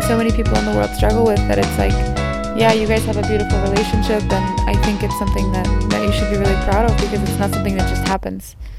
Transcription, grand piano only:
0.01 0.51 D#5 loud
0.55 1.53 F#5 loud
1.58 1.63 F5 medium
1.63 2.13 F#5 medium
2.16 3.27 E5 loud
3.23 3.79 F#5 loud
3.77 4.32 G#5 loud
4.30 4.80 A#5 loud
4.83 4.89 G#5 loud
5.10 5.93 B5 loud
5.91 6.41 D#5 loud
6.44 7.48 F#5 loud
7.53 7.59 E5 loud
7.79 8.14 F#5 loud

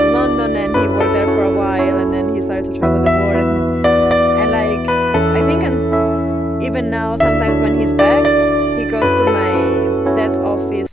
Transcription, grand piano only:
0.00 0.77 D5 loud
0.74 0.80 B4 medium
1.00 2.00 A4 medium
3.06 3.55 E5 loud
3.84 4.09 D5 loud
4.11 4.91 D5 loud
4.88 5.15 B4 medium
5.14 6.14 A4 medium
7.20 7.69 E5 loud
7.99 8.23 D5 loud
8.25 9.05 D5 loud
9.02 9.29 B4 loud
9.27 10.27 A4 medium

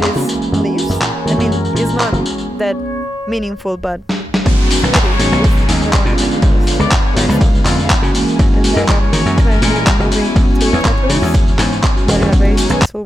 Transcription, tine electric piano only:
0.16 0.49 E3 medium
0.16 0.49 G#3 medium
0.16 0.50 A#3 medium
0.16 0.50 C#4 medium
0.16 0.50 F#4 medium
0.52 0.86 E3 medium
0.52 0.87 G#3 medium
0.52 0.87 A#3 medium
0.52 0.87 C#4 medium
0.52 0.87 F#4 loud
0.90 1.01 E3 medium
0.90 1.02 G#3 medium
0.90 1.02 A#3 medium
0.90 1.02 C#4 medium
0.90 1.02 A#4 medium
1.26 1.72 E3 medium
1.26 1.73 G#3 medium
1.26 1.73 A#3 medium
1.26 1.73 C#4 medium
1.26 1.73 F#4 medium
1.76 1.95 E3 medium
1.76 1.95 G#3 medium
1.76 1.95 A#3 medium
1.76 1.95 C#4 medium
1.76 1.95 E4 medium
2.13 2.46 E3 medium
2.13 2.46 G#3 medium
2.13 2.46 B3 medium
2.13 2.46 C#4 medium
2.13 2.47 F#4 medium
4.45 4.80 D#3 loud
4.45 4.80 G#3 medium
4.45 4.80 B3 medium
4.45 4.80 C#4 medium
4.45 4.80 F#4 loud
4.83 4.95 D#3 medium
4.83 4.95 G#3 medium
4.83 4.95 B3 medium
4.83 4.95 C#4 medium
4.83 4.95 B4 medium
5.19 5.66 D#3 medium
5.19 5.66 G#3 medium
5.19 5.66 B3 medium
5.19 5.66 C#4 medium
5.19 5.66 F#4 loud
5.68 5.88 D#3 medium
5.68 5.88 G#3 medium
5.68 5.88 B3 medium
5.68 5.88 C#4 medium
5.68 5.89 D#4 medium
6.06 6.39 D3 medium
6.06 6.40 G#3 medium
6.06 6.40 B3 medium
6.06 6.40 C#4 medium
6.06 6.40 F4 loud
6.42 6.77 D3 medium
6.42 6.77 G#3 medium
6.42 6.77 B3 medium
6.42 6.77 F4 loud
6.42 6.77 C#5 medium
6.80 6.92 D3 medium
6.80 6.92 G#3 medium
6.80 6.92 B3 medium
6.80 6.92 C#4 medium
6.80 6.92 B4 medium
7.17 7.63 D3 medium
7.17 7.63 G#3 medium
7.17 7.63 B3 medium
7.17 7.63 F4 medium
7.17 7.63 C#5 medium
7.65 7.85 D3 medium
7.65 7.85 G#3 medium
7.65 7.85 B3 medium
7.65 7.85 C#4 medium
7.65 7.85 F4 medium
8.02 8.36 E3 medium
8.02 8.36 G#3 medium
8.02 8.36 A#3 medium
8.02 8.36 C#4 medium
8.02 8.36 F#4 loud
8.39 8.73 E3 loud
8.39 8.74 G#3 medium
8.39 8.74 A#3 medium
8.39 8.74 C#4 medium
8.39 8.74 F#4 loud
8.76 8.88 E3 medium
8.76 8.88 G#3 medium
8.76 8.88 A#3 medium
8.76 8.88 C#4 medium
8.76 8.88 A#4 medium
9.13 9.59 E3 medium
9.13 9.59 G#3 medium
9.13 9.59 A#3 medium
9.13 9.59 C#4 medium
9.13 9.59 F#4 loud
9.62 9.82 E3 medium
9.62 9.82 G#3 medium
9.62 9.82 A#3 medium
9.62 9.82 C#4 medium
9.62 9.82 E4 medium
9.99 10.33 E3 medium
9.99 10.33 G#3 medium
9.99 10.33 B3 medium
9.99 10.33 C#4 medium
9.99 10.33 F#4 loud
10.35 10.70 E3 medium
10.35 10.70 G#3 medium
10.35 10.70 B3 medium
10.35 10.70 C#4 medium
10.35 10.70 F#4 loud
10.72 10.85 E3 medium
10.72 10.85 G#3 medium
10.72 10.85 B3 medium
10.72 10.85 C#4 medium
10.72 10.85 B4 medium
11.09 11.56 E3 medium
11.09 11.56 G#3 medium
11.09 11.56 B3 medium
11.09 11.56 C#4 medium
11.09 11.56 F#4 loud
11.58 11.78 E3 medium
11.58 11.78 G#3 medium
11.58 11.78 B3 medium
11.58 11.78 C#4 medium
11.58 11.79 E4 medium
11.95 12.29 E3 medium
11.95 12.29 G#3 medium
11.95 12.30 B3 medium
11.95 12.30 C#4 medium
11.95 12.30 F#4 medium
12.32 12.67 D#3 medium
12.32 12.67 G#3 medium
12.32 12.67 B3 medium
12.32 12.67 C#4 medium
12.32 12.67 F#4 loud
12.69 12.81 D#3 medium
12.69 12.81 G#3 medium
12.69 12.82 B3 medium
12.69 12.82 C#4 medium
12.69 12.82 B4 medium

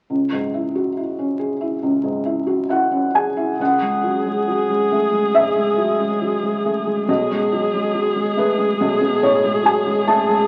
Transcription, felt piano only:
0.10 1.79 C#2 soft
0.32 0.67 G#2 soft
0.54 0.89 E4 soft
0.75 0.97 F#4 soft
0.97 1.32 E4 soft
1.19 1.53 C#4 soft
1.39 1.74 G#4 soft
1.61 1.96 E4 soft
1.83 3.55 C#2 soft
2.04 2.39 G#2 soft
2.25 2.60 E4 soft
2.47 2.69 F#4 soft
2.69 3.05 E4 soft
2.69 3.12 F#5 medium
2.91 3.28 C#4 soft
3.15 3.51 G#4 soft
3.15 3.57 G#5 medium
3.37 3.59 E4 soft
3.59 5.31 C#2 soft
3.59 5.32 F#5 medium
3.81 4.17 G#3 soft
4.04 4.26 F#3 soft
4.26 4.61 G#3 soft
4.48 4.70 F#3 soft
4.69 5.04 G#3 soft
4.92 5.13 A3 soft
5.13 5.48 G#3 soft
5.34 5.69 G#2 soft
5.34 7.04 E5 medium
5.56 5.91 G#3 soft
5.78 6.00 F#3 soft
6.00 6.35 G#3 soft
6.22 6.43 F#3 soft
6.43 6.78 G#3 soft
6.65 6.87 A3 soft
6.87 7.08 G#3 soft
7.08 8.76 B1 soft
7.08 8.33 D#5 medium
7.31 7.65 G#3 soft
7.53 7.73 F#3 soft
7.74 8.08 G#3 soft
7.95 8.16 F#3 soft
8.16 8.50 G#3 soft
8.37 8.58 A3 soft
8.37 9.19 B4 medium
8.58 8.92 G#3 soft
8.81 10.45 B1 soft
9.01 9.35 B2 soft
9.23 9.44 A2 soft
9.23 9.62 C#5 medium
9.44 9.78 G#3 soft
9.63 9.85 F#3 soft
9.63 10.04 G#5 medium
9.86 10.20 G#3 soft
10.07 10.28 A3 soft
10.07 10.46 A5 medium
10.28 10.47 G#3 soft

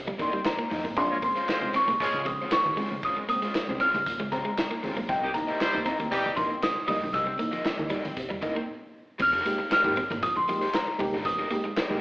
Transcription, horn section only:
1.09 1.17 G#3 medium
1.09 1.17 C#4 medium
1.09 1.17 F4 medium
1.09 1.17 C#5 medium
1.36 1.46 G#3 medium
1.36 1.46 C4 medium
1.36 1.46 F4 medium
1.36 1.46 C5 medium
1.48 1.69 G#3 loud
1.48 1.69 C4 loud
1.48 1.69 F4 loud
1.48 1.69 C5 loud
2.00 2.21 F3 loud
2.00 2.21 G#3 loud
2.00 2.21 C#4 loud
2.00 2.21 G#4 loud
5.22 5.30 A#3 medium
5.22 5.30 D#4 medium
5.22 5.30 G4 medium
5.22 5.30 D#5 medium
5.49 5.59 G3 medium
5.49 5.58 C4 medium
5.49 5.59 E4 medium
5.49 5.58 C5 medium
5.60 5.81 G3 loud
5.60 5.81 C4 loud
5.60 5.81 E4 loud
5.60 5.81 C5 loud
6.11 6.32 E3 loud
6.11 6.32 G3 loud
6.11 6.32 D#4 loud
6.11 6.32 G4 loud

